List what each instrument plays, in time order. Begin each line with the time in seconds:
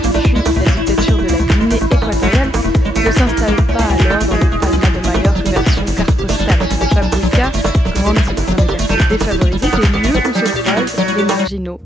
Already playing: synth drone E4
0.04 analog synth bass A#1, acid bass A#3, open hi-hat, ride, shaker
0.14 analog synth bass A#1, acid bass A3, sitar D4, closed hi-hat, high bongo, shaker
0.24 kick, closed hi-hat, shaker
0.35 analog synth bass C#2, acid bass G#3, sitar E4, shaker
0.46 analog synth bass C#2, acid bass A3, open hi-hat, ride, high bongo, shaker
0.55 analog synth bass C#2, acid bass A3, open hi-hat, shaker
0.66 acid bass A#3, sitar E4, kick, clap, closed hi-hat, high bongo, shaker
0.77 analog synth bass A1, acid bass A3, closed hi-hat, shaker
0.87 analog synth bass A1, open hi-hat, ride, shaker
0.98 analog synth bass A1, acid bass G#3, sitar E4, closed hi-hat, high bongo, shaker
1.08 acid bass A3, kick, closed hi-hat, shaker
1.19 analog synth bass E1, acid bass A3, high bongo, shaker
1.28 analog synth bass C#2, acid bass A#3, open hi-hat, ride, shaker
1.39 analog synth bass C#2, acid bass A3, closed hi-hat, shaker
1.50 kick, clap, closed hi-hat, high bongo, shaker
1.60 analog synth bass A1, acid bass G#3, shaker
1.71 analog synth bass A1, acid bass A3, open hi-hat, ride, high bongo, shaker
1.81 analog synth bass A1, acid bass A3, closed hi-hat, shaker
1.91 acid bass A#3, sitar C#4, kick, closed hi-hat, shaker
2.02 analog synth bass A1, acid bass A3, high bongo, shaker
2.12 analog synth bass A1, open hi-hat, ride, shaker
2.23 analog synth bass A1, acid bass G#3, sitar A3, closed hi-hat, high bongo, shaker
2.33 acid bass A3, kick, clap, closed hi-hat, shaker
2.44 analog synth bass A1, acid bass A3, closed hi-hat, shaker
2.54 analog synth bass A1, acid bass A#3, open hi-hat, ride, high bongo, shaker
2.64 analog synth bass E1, acid bass A3, closed hi-hat, shaker
2.75 kick, closed hi-hat, high bongo, shaker
2.85 analog synth bass A1, acid bass G#3, shaker
2.96 analog synth bass A1, acid bass A3, sitar A3, open hi-hat, ride, shaker
3.06 analog synth bass A1, acid bass A3, closed hi-hat, high bongo, shaker
3.16 acid bass A#3, kick, clap, closed hi-hat, shaker
3.26 analog synth bass A#1, acid bass A3, sitar A#3, high bongo, shaker
3.37 analog synth bass A#1, open hi-hat, ride, shaker
3.48 analog synth bass A#1, acid bass G#3, sitar A#3, closed hi-hat, shaker
3.58 acid bass A3, kick, closed hi-hat, high bongo, shaker
3.68 analog synth bass C#2, acid bass A3, sitar C#4, shaker
3.79 analog synth bass C#2, acid bass A#3, open hi-hat, ride, high bongo, shaker
3.89 analog synth bass C#2, acid bass A3, open hi-hat, shaker
4.00 sitar A3, kick, clap, closed hi-hat, shaker
4.10 analog synth bass A1, acid bass G#3, closed hi-hat, high bongo, shaker
4.21 analog synth bass A1, acid bass A3, open hi-hat, ride, shaker
4.31 analog synth bass A1, sitar G#3, acid bass A3, closed hi-hat, high bongo, shaker
4.41 acid bass A#3, kick, closed hi-hat, shaker
4.52 analog synth bass E1, acid bass A3, shaker
4.62 analog synth bass C#2, open hi-hat, ride, high bongo, shaker
4.72 analog synth bass C#2, acid bass C#4, closed hi-hat, shaker
4.83 acid bass A#3, kick, clap, closed hi-hat, high bongo, shaker
4.93 analog synth bass A1, shaker
5.04 analog synth bass A1, acid bass A3, open hi-hat, ride, shaker
5.14 analog synth bass A1, acid bass A3, closed hi-hat, high bongo, shaker
5.24 sitar D4, kick, closed hi-hat, high bongo, shaker
5.35 analog synth bass G1, acid bass F#3, shaker
5.46 analog synth bass G1, acid bass G3, open hi-hat, ride, shaker
5.56 analog synth bass G1, sitar B3, acid bass G4, closed hi-hat, high bongo, shaker
5.66 acid bass A3, kick, clap, closed hi-hat, shaker
5.76 analog synth bass G1, acid bass G3, closed hi-hat, high bongo, shaker
5.87 analog synth bass G1, open hi-hat, ride, shaker
5.97 analog synth bass D1, acid bass F#3, closed hi-hat, shaker
6.08 acid bass G3, kick, closed hi-hat, high bongo, shaker
6.18 analog synth bass G1, acid bass G4, shaker
6.29 analog synth bass G1, acid bass A3, sitar D4, open hi-hat, ride, high bongo, shaker
6.39 analog synth bass G1, acid bass G3, closed hi-hat, shaker
6.49 kick, clap, closed hi-hat, shaker
6.60 analog synth bass A1, acid bass F#3, sitar C#4, high bongo, shaker
6.71 analog synth bass A1, acid bass G3, open hi-hat, ride, shaker
6.81 analog synth bass A1, sitar C#4, acid bass G4, closed hi-hat, high bongo, shaker
6.91 acid bass A3, kick, closed hi-hat, shaker
7.02 analog synth bass B1, acid bass G3, sitar D4, shaker
7.12 analog synth bass B1, open hi-hat, ride, high bongo, shaker
7.22 analog synth bass B1, acid bass F#3, open hi-hat, shaker
7.33 acid bass G3, sitar D4, kick, clap, closed hi-hat, high bongo, shaker
7.43 analog synth bass G1, acid bass G4, closed hi-hat, shaker
7.54 analog synth bass G1, acid bass A3, open hi-hat, ride, shaker
7.64 analog synth bass G1, acid bass G3, sitar E4, high bongo, shaker
7.75 kick, closed hi-hat, shaker
7.85 analog synth bass D1, acid bass F#3, high bongo, shaker
7.95 analog synth bass B1, acid bass G3, open hi-hat, ride, shaker
8.06 analog synth bass B1, acid bass G4, closed hi-hat, shaker
8.16 acid bass A3, kick, clap, closed hi-hat, high bongo, shaker
8.27 analog synth bass G1, acid bass G3, zap, shaker
8.37 analog synth bass G1, open hi-hat, ride, high bongo, shaker
8.47 analog synth bass G1, acid bass F#3, closed hi-hat, shaker
8.58 acid bass G3, sitar D4, kick, closed hi-hat, shaker
8.68 analog synth bass G1, acid bass G4, high bongo, shaker
8.79 analog synth bass G1, acid bass A3, open hi-hat, ride, shaker
8.89 analog synth bass G1, acid bass G3, sitar A3, closed hi-hat, high bongo, shaker
9.00 kick, clap, closed hi-hat, shaker
9.10 analog synth bass G1, acid bass F#3, closed hi-hat, shaker
9.20 analog synth bass G1, acid bass G3, open hi-hat, ride, high bongo, shaker
9.31 analog synth bass D1, acid bass G4, closed hi-hat, shaker
9.41 acid bass A3, kick, closed hi-hat, high bongo, shaker
9.52 analog synth bass G1, acid bass G3, shaker
9.62 analog synth bass G1, sitar B3, open hi-hat, ride, shaker
9.72 analog synth bass G1, acid bass F#3, closed hi-hat, high bongo, shaker
9.82 acid bass G3, kick, clap, closed hi-hat, shaker
9.93 analog synth bass A1, sitar B3, acid bass G4, high bongo, shaker
10.04 analog synth bass A1, acid bass A3, open hi-hat, ride, shaker
10.14 analog synth bass A1, acid bass G3, sitar B3, closed hi-hat, shaker
10.25 closed hi-hat, high bongo, shaker
10.35 acid bass F#3, sitar G3, closed hi-hat, shaker
10.46 acid bass G3, open hi-hat, ride, high bongo, shaker
10.55 acid bass G4, open hi-hat, shaker
10.66 sitar F#3, acid bass A3, clap, closed hi-hat, shaker
10.77 acid bass G3, closed hi-hat, high bongo, shaker
10.87 open hi-hat, ride, shaker
10.98 sitar F#3, acid bass F#3, closed hi-hat, high bongo, shaker
11.08 acid bass G3, closed hi-hat, shaker
11.18 acid bass G4, closed hi-hat, shaker
11.29 acid bass G3, open hi-hat, ride, high bongo, shaker
11.39 acid bass G3, closed hi-hat, shaker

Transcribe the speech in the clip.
qui fuit la dictature de la Guinée équatoriale, ne s'installe pas alors dans le Palma de Majorque version carte postale. Concha Buica grandit dans les quartiers défavorisés, des lieux où se croisent les marginaux,